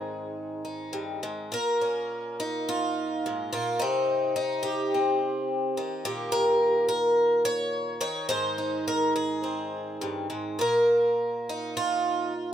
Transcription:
0, 0, Header, 1, 2, 480
1, 0, Start_track
1, 0, Tempo, 580271
1, 1261, Time_signature, 4, 2, 24, 8
1, 2690, Tempo, 560224
1, 7490, Tempo, 574713
1, 10563, End_track
2, 0, Start_track
2, 0, Title_t, "Twelve-string acoustic guitar"
2, 0, Program_c, 0, 25
2, 0, Note_on_c, 0, 44, 70
2, 0, Note_on_c, 0, 51, 45
2, 0, Note_on_c, 0, 60, 50
2, 0, Note_on_c, 0, 63, 44
2, 0, Note_on_c, 0, 68, 75
2, 525, Note_off_c, 0, 63, 0
2, 535, Note_on_c, 0, 63, 46
2, 765, Note_off_c, 0, 44, 0
2, 768, Note_on_c, 0, 43, 61
2, 1013, Note_off_c, 0, 43, 0
2, 1016, Note_on_c, 0, 44, 60
2, 1235, Note_off_c, 0, 60, 0
2, 1235, Note_off_c, 0, 63, 0
2, 1256, Note_on_c, 0, 46, 58
2, 1259, Note_off_c, 0, 44, 0
2, 1261, Note_off_c, 0, 51, 0
2, 1263, Note_off_c, 0, 68, 0
2, 1271, Note_on_c, 0, 70, 88
2, 1501, Note_on_c, 0, 61, 46
2, 1980, Note_off_c, 0, 61, 0
2, 1984, Note_on_c, 0, 63, 75
2, 2219, Note_off_c, 0, 70, 0
2, 2222, Note_on_c, 0, 65, 85
2, 2693, Note_off_c, 0, 63, 0
2, 2696, Note_on_c, 0, 44, 64
2, 2914, Note_off_c, 0, 65, 0
2, 2921, Note_off_c, 0, 46, 0
2, 2925, Note_on_c, 0, 65, 73
2, 2931, Note_on_c, 0, 46, 55
2, 2934, Note_off_c, 0, 44, 0
2, 3155, Note_on_c, 0, 63, 76
2, 3167, Note_off_c, 0, 65, 0
2, 3170, Note_off_c, 0, 46, 0
2, 3174, Note_on_c, 0, 48, 67
2, 3628, Note_off_c, 0, 63, 0
2, 3639, Note_on_c, 0, 63, 73
2, 3869, Note_on_c, 0, 67, 80
2, 4139, Note_on_c, 0, 60, 43
2, 4365, Note_off_c, 0, 63, 0
2, 4850, Note_on_c, 0, 51, 54
2, 4852, Note_off_c, 0, 48, 0
2, 5065, Note_off_c, 0, 60, 0
2, 5076, Note_off_c, 0, 67, 0
2, 5088, Note_on_c, 0, 46, 77
2, 5089, Note_on_c, 0, 67, 66
2, 5319, Note_on_c, 0, 70, 95
2, 5793, Note_off_c, 0, 70, 0
2, 5802, Note_off_c, 0, 67, 0
2, 5803, Note_on_c, 0, 70, 80
2, 6284, Note_off_c, 0, 70, 0
2, 6287, Note_on_c, 0, 73, 100
2, 6753, Note_off_c, 0, 51, 0
2, 6757, Note_off_c, 0, 73, 0
2, 6763, Note_on_c, 0, 51, 63
2, 6766, Note_off_c, 0, 46, 0
2, 6767, Note_on_c, 0, 73, 92
2, 7001, Note_off_c, 0, 73, 0
2, 7005, Note_on_c, 0, 72, 90
2, 7014, Note_on_c, 0, 44, 73
2, 7256, Note_on_c, 0, 63, 46
2, 7489, Note_off_c, 0, 72, 0
2, 7508, Note_on_c, 0, 70, 83
2, 7739, Note_off_c, 0, 70, 0
2, 7743, Note_on_c, 0, 68, 68
2, 7976, Note_on_c, 0, 60, 42
2, 8455, Note_off_c, 0, 44, 0
2, 8459, Note_on_c, 0, 43, 64
2, 8693, Note_off_c, 0, 43, 0
2, 8696, Note_on_c, 0, 44, 57
2, 8916, Note_off_c, 0, 60, 0
2, 8919, Note_off_c, 0, 63, 0
2, 8938, Note_on_c, 0, 46, 63
2, 8941, Note_off_c, 0, 44, 0
2, 8942, Note_off_c, 0, 51, 0
2, 8950, Note_off_c, 0, 68, 0
2, 8958, Note_on_c, 0, 70, 85
2, 9695, Note_on_c, 0, 63, 68
2, 9910, Note_off_c, 0, 70, 0
2, 9924, Note_on_c, 0, 65, 83
2, 10389, Note_off_c, 0, 63, 0
2, 10556, Note_off_c, 0, 65, 0
2, 10563, Note_off_c, 0, 46, 0
2, 10563, End_track
0, 0, End_of_file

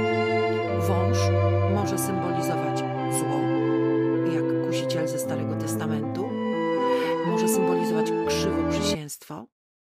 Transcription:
0, 0, Header, 1, 5, 480
1, 0, Start_track
1, 0, Key_signature, 0, "major"
1, 0, Tempo, 1060071
1, 308, Tempo, 1145038
1, 785, Time_signature, 3, 2, 24, 8
1, 2228, Key_signature, 0, "minor"
1, 2228, Tempo, 1000000
1, 4001, End_track
2, 0, Start_track
2, 0, Title_t, "Violin"
2, 0, Program_c, 0, 40
2, 0, Note_on_c, 0, 77, 63
2, 309, Note_on_c, 0, 74, 60
2, 315, Note_off_c, 0, 77, 0
2, 781, Note_off_c, 0, 74, 0
2, 784, Note_on_c, 0, 74, 58
2, 1274, Note_on_c, 0, 72, 44
2, 1280, Note_off_c, 0, 74, 0
2, 1756, Note_off_c, 0, 72, 0
2, 2717, Note_on_c, 0, 83, 64
2, 3197, Note_on_c, 0, 81, 56
2, 3204, Note_off_c, 0, 83, 0
2, 3675, Note_on_c, 0, 74, 60
2, 3682, Note_off_c, 0, 81, 0
2, 4001, Note_off_c, 0, 74, 0
2, 4001, End_track
3, 0, Start_track
3, 0, Title_t, "Violin"
3, 0, Program_c, 1, 40
3, 0, Note_on_c, 1, 69, 51
3, 297, Note_off_c, 1, 69, 0
3, 304, Note_on_c, 1, 71, 45
3, 773, Note_off_c, 1, 71, 0
3, 782, Note_on_c, 1, 67, 43
3, 1263, Note_off_c, 1, 67, 0
3, 1273, Note_on_c, 1, 67, 42
3, 1511, Note_on_c, 1, 69, 41
3, 1518, Note_off_c, 1, 67, 0
3, 1754, Note_on_c, 1, 71, 47
3, 1760, Note_off_c, 1, 69, 0
3, 1997, Note_on_c, 1, 72, 46
3, 2003, Note_off_c, 1, 71, 0
3, 2227, Note_off_c, 1, 72, 0
3, 2708, Note_on_c, 1, 71, 56
3, 3195, Note_on_c, 1, 69, 51
3, 3202, Note_off_c, 1, 71, 0
3, 3676, Note_on_c, 1, 62, 47
3, 3683, Note_off_c, 1, 69, 0
3, 4001, Note_off_c, 1, 62, 0
3, 4001, End_track
4, 0, Start_track
4, 0, Title_t, "Viola"
4, 0, Program_c, 2, 41
4, 0, Note_on_c, 2, 65, 47
4, 300, Note_off_c, 2, 65, 0
4, 303, Note_on_c, 2, 65, 45
4, 783, Note_on_c, 2, 64, 40
4, 790, Note_off_c, 2, 65, 0
4, 1273, Note_off_c, 2, 64, 0
4, 1275, Note_on_c, 2, 64, 40
4, 2127, Note_off_c, 2, 64, 0
4, 2223, Note_on_c, 2, 48, 36
4, 2354, Note_on_c, 2, 52, 38
4, 2361, Note_off_c, 2, 48, 0
4, 2467, Note_on_c, 2, 57, 36
4, 2474, Note_off_c, 2, 52, 0
4, 2595, Note_on_c, 2, 60, 35
4, 2602, Note_off_c, 2, 57, 0
4, 2726, Note_on_c, 2, 57, 40
4, 2733, Note_off_c, 2, 60, 0
4, 2836, Note_on_c, 2, 52, 40
4, 2844, Note_off_c, 2, 57, 0
4, 2954, Note_on_c, 2, 48, 45
4, 2961, Note_off_c, 2, 52, 0
4, 3081, Note_on_c, 2, 52, 38
4, 3088, Note_off_c, 2, 48, 0
4, 3201, Note_on_c, 2, 57, 42
4, 3208, Note_off_c, 2, 52, 0
4, 3320, Note_on_c, 2, 60, 37
4, 3328, Note_off_c, 2, 57, 0
4, 3442, Note_on_c, 2, 57, 35
4, 3449, Note_off_c, 2, 60, 0
4, 3557, Note_on_c, 2, 52, 37
4, 3564, Note_off_c, 2, 57, 0
4, 3672, Note_off_c, 2, 52, 0
4, 3675, Note_on_c, 2, 50, 40
4, 3798, Note_on_c, 2, 52, 40
4, 3805, Note_off_c, 2, 50, 0
4, 3914, Note_on_c, 2, 56, 36
4, 3921, Note_off_c, 2, 52, 0
4, 4001, Note_off_c, 2, 56, 0
4, 4001, End_track
5, 0, Start_track
5, 0, Title_t, "Cello"
5, 0, Program_c, 3, 42
5, 0, Note_on_c, 3, 45, 45
5, 305, Note_on_c, 3, 43, 47
5, 311, Note_off_c, 3, 45, 0
5, 780, Note_off_c, 3, 43, 0
5, 783, Note_on_c, 3, 48, 42
5, 2125, Note_off_c, 3, 48, 0
5, 2227, Note_on_c, 3, 45, 50
5, 2633, Note_off_c, 3, 45, 0
5, 3667, Note_on_c, 3, 40, 51
5, 4001, Note_off_c, 3, 40, 0
5, 4001, End_track
0, 0, End_of_file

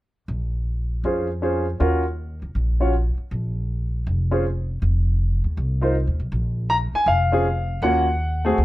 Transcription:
0, 0, Header, 1, 4, 480
1, 0, Start_track
1, 0, Key_signature, -5, "minor"
1, 0, Tempo, 377121
1, 368, Time_signature, 4, 2, 24, 8
1, 10998, End_track
2, 0, Start_track
2, 0, Title_t, "Grand piano"
2, 0, Program_c, 0, 0
2, 1334, Note_on_c, 0, 61, 40
2, 1339, Note_on_c, 0, 65, 38
2, 1340, Note_on_c, 0, 68, 37
2, 1348, Note_on_c, 0, 72, 43
2, 1612, Note_off_c, 0, 61, 0
2, 1614, Note_off_c, 0, 65, 0
2, 1615, Note_off_c, 0, 68, 0
2, 1619, Note_off_c, 0, 72, 0
2, 1808, Note_on_c, 0, 61, 43
2, 1818, Note_on_c, 0, 65, 38
2, 1820, Note_on_c, 0, 68, 40
2, 1823, Note_on_c, 0, 72, 47
2, 2090, Note_off_c, 0, 61, 0
2, 2095, Note_off_c, 0, 65, 0
2, 2096, Note_off_c, 0, 68, 0
2, 2097, Note_off_c, 0, 72, 0
2, 2290, Note_on_c, 0, 61, 50
2, 2295, Note_on_c, 0, 65, 48
2, 2298, Note_on_c, 0, 66, 48
2, 2300, Note_on_c, 0, 70, 57
2, 2571, Note_off_c, 0, 61, 0
2, 2574, Note_off_c, 0, 65, 0
2, 2575, Note_off_c, 0, 66, 0
2, 2577, Note_off_c, 0, 70, 0
2, 3569, Note_on_c, 0, 61, 45
2, 3570, Note_on_c, 0, 65, 41
2, 3576, Note_on_c, 0, 66, 40
2, 3581, Note_on_c, 0, 73, 45
2, 3723, Note_off_c, 0, 61, 0
2, 3724, Note_off_c, 0, 65, 0
2, 3727, Note_off_c, 0, 66, 0
2, 3729, Note_off_c, 0, 73, 0
2, 5491, Note_on_c, 0, 61, 50
2, 5495, Note_on_c, 0, 65, 46
2, 5496, Note_on_c, 0, 68, 44
2, 5504, Note_on_c, 0, 72, 52
2, 5644, Note_off_c, 0, 61, 0
2, 5646, Note_off_c, 0, 65, 0
2, 5647, Note_off_c, 0, 68, 0
2, 5651, Note_off_c, 0, 72, 0
2, 7400, Note_on_c, 0, 63, 50
2, 7409, Note_on_c, 0, 70, 44
2, 7411, Note_on_c, 0, 65, 44
2, 7418, Note_on_c, 0, 72, 53
2, 7558, Note_off_c, 0, 63, 0
2, 7562, Note_off_c, 0, 70, 0
2, 7563, Note_off_c, 0, 65, 0
2, 7567, Note_off_c, 0, 72, 0
2, 8525, Note_on_c, 0, 82, 81
2, 8595, Note_off_c, 0, 82, 0
2, 8848, Note_on_c, 0, 80, 79
2, 9008, Note_on_c, 0, 77, 85
2, 9021, Note_off_c, 0, 80, 0
2, 9318, Note_on_c, 0, 60, 55
2, 9321, Note_on_c, 0, 61, 55
2, 9327, Note_on_c, 0, 65, 52
2, 9330, Note_on_c, 0, 68, 66
2, 9474, Note_off_c, 0, 60, 0
2, 9475, Note_off_c, 0, 61, 0
2, 9478, Note_off_c, 0, 65, 0
2, 9480, Note_off_c, 0, 68, 0
2, 9917, Note_off_c, 0, 77, 0
2, 9960, Note_on_c, 0, 78, 85
2, 9963, Note_on_c, 0, 58, 54
2, 9972, Note_on_c, 0, 61, 51
2, 9975, Note_on_c, 0, 65, 49
2, 9979, Note_on_c, 0, 66, 59
2, 10244, Note_off_c, 0, 58, 0
2, 10248, Note_off_c, 0, 61, 0
2, 10250, Note_off_c, 0, 65, 0
2, 10252, Note_off_c, 0, 66, 0
2, 10750, Note_on_c, 0, 57, 64
2, 10757, Note_on_c, 0, 60, 58
2, 10759, Note_on_c, 0, 66, 60
2, 10766, Note_on_c, 0, 68, 72
2, 10908, Note_off_c, 0, 57, 0
2, 10911, Note_off_c, 0, 60, 0
2, 10912, Note_off_c, 0, 66, 0
2, 10916, Note_off_c, 0, 68, 0
2, 10998, Note_off_c, 0, 78, 0
2, 10998, End_track
3, 0, Start_track
3, 0, Title_t, "Upright bass"
3, 0, Program_c, 1, 32
3, 359, Note_on_c, 1, 34, 67
3, 1279, Note_off_c, 1, 34, 0
3, 1319, Note_on_c, 1, 41, 62
3, 2241, Note_off_c, 1, 41, 0
3, 2292, Note_on_c, 1, 39, 70
3, 3034, Note_off_c, 1, 39, 0
3, 3081, Note_on_c, 1, 37, 52
3, 3237, Note_off_c, 1, 37, 0
3, 3245, Note_on_c, 1, 34, 66
3, 3991, Note_off_c, 1, 34, 0
3, 4216, Note_on_c, 1, 34, 68
3, 5130, Note_off_c, 1, 34, 0
3, 5175, Note_on_c, 1, 29, 71
3, 6090, Note_off_c, 1, 29, 0
3, 6133, Note_on_c, 1, 29, 73
3, 6873, Note_off_c, 1, 29, 0
3, 6922, Note_on_c, 1, 39, 53
3, 7084, Note_off_c, 1, 39, 0
3, 7093, Note_on_c, 1, 36, 72
3, 7690, Note_off_c, 1, 36, 0
3, 7729, Note_on_c, 1, 39, 53
3, 7878, Note_off_c, 1, 39, 0
3, 7885, Note_on_c, 1, 35, 57
3, 8035, Note_off_c, 1, 35, 0
3, 8042, Note_on_c, 1, 34, 74
3, 8785, Note_off_c, 1, 34, 0
3, 8988, Note_on_c, 1, 29, 79
3, 9910, Note_off_c, 1, 29, 0
3, 9951, Note_on_c, 1, 39, 75
3, 10869, Note_off_c, 1, 39, 0
3, 10919, Note_on_c, 1, 38, 73
3, 10998, Note_off_c, 1, 38, 0
3, 10998, End_track
4, 0, Start_track
4, 0, Title_t, "Muted upright bass strokes"
4, 4038, Note_on_c, 9, 29, 31
4, 4165, Note_off_c, 9, 29, 0
4, 8820, Note_on_c, 9, 29, 31
4, 8948, Note_off_c, 9, 29, 0
4, 10998, End_track
0, 0, End_of_file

